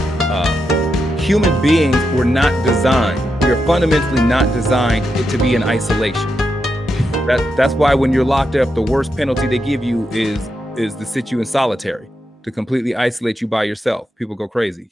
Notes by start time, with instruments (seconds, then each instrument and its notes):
Already playing: picked electric bass D#2, upright piano A#2 G3 A#3 D#4 G4 A#4, analog synth pad G3 A#3 D#4, koto D#5 F5
0.20 picked electric bass D#2, koto F5, hi-hat pedal, open hi-hat
0.32 snare
0.44 picked electric bass D#2, koto D#5, kick, hi-hat pedal, open hi-hat
0.57 open hi-hat
0.69 picked electric bass D#2, upright piano G3 A#3 D#4 G4 C#5, koto A#4, floor tom, hi-hat pedal, open hi-hat
0.82 hi-hat pedal
0.94 picked electric bass D#2, kick, snare, hi-hat pedal, open hi-hat
1.18 picked electric bass D#2, floor tom, hi-hat pedal, open hi-hat
1.43 picked electric bass F2, upright piano C3 G#3 C4 F4 G#4 C5, analog synth pad F3 G#3 C4, koto C5, kick, hi-hat pedal, open hi-hat
1.56 open hi-hat
1.68 picked electric bass F2, koto C5, hi-hat pedal, open hi-hat
1.80 hi-hat pedal
1.93 picked electric bass F2, koto G#4, kick, snare, hi-hat pedal, open hi-hat
2.17 picked electric bass F2, floor tom, hi-hat pedal, open hi-hat
2.42 picked electric bass F2, koto A#4, kick, hi-hat pedal, open hi-hat
2.55 open hi-hat
2.67 picked electric bass F2, upright piano G#3 C4 F4 G#4 C5, koto A#4, floor tom, hi-hat pedal, open hi-hat
2.80 hi-hat pedal
2.92 picked electric bass F2, koto C5, kick, snare, hi-hat pedal, open hi-hat
3.16 picked electric bass C2, floor tom, hi-hat pedal, open hi-hat
3.41 picked electric bass C#2, upright piano G#2 G#3 C#4 E4 G#4 C#5, analog synth pad E3 C#4, koto G#4, kick, hi-hat pedal, open hi-hat
3.66 picked electric bass C#2, hi-hat pedal, open hi-hat
3.91 picked electric bass C#2, koto E4, kick, snare, hi-hat pedal, open hi-hat
4.16 picked electric bass C#2, koto F4, hi-hat pedal, open hi-hat
4.28 snare
4.40 picked electric bass G#1, upright piano G#2 D#3 C4 D#4 F4 G#4 C5, analog synth pad F3 C4, kick, hi-hat pedal, open hi-hat
4.64 picked electric bass G#1, upright piano C4 D#4 F4 G#4 C5, floor tom, hi-hat pedal, open hi-hat
4.90 picked electric bass G#1, kick, snare
5.02 snare
5.15 picked electric bass G1, snare
5.27 snare
5.39 picked electric bass G#1, upright piano G#2 D#3 C4 D#4 G#4 C5, analog synth pad D#3 G#3 C4, kick, crash
5.64 picked electric bass G#1, upright piano C4 D#4 G#4 A#4, closed hi-hat
5.90 picked electric bass G#1, koto G#4, kick, snare, closed hi-hat
6.14 picked electric bass G#1, koto G4, closed hi-hat
6.27 snare
6.39 picked electric bass G#1, koto G#4, kick, closed hi-hat
6.64 picked electric bass G#1, koto D#5, closed hi-hat
6.88 picked electric bass G#1, kick, snare, closed hi-hat
7.12 picked electric bass D#2, upright piano A#2 A#3 D#4 G4 A#4, analog synth pad G3 A#3, koto C5, closed hi-hat
7.38 koto A#4, kick, closed hi-hat
7.51 closed hi-hat
7.62 picked electric bass D#2, upright piano A#3 D#4 G4 C5, closed hi-hat
7.88 picked electric bass D#2, kick, closed hi-hat
8.12 picked electric bass D#2, closed hi-hat
8.37 picked electric bass D#2, kick, closed hi-hat
8.62 picked electric bass D#2, closed hi-hat
8.87 picked electric bass D#2, kick, closed hi-hat
9.12 picked electric bass G1, closed hi-hat
9.34 picked electric bass G#1, upright piano G#1 C4 D#4, analog synth pad D#3 G#3 C4, koto G#4, kick, ride
9.38 upright piano G#4 C5
10.11 snare
10.23 snare
10.36 kick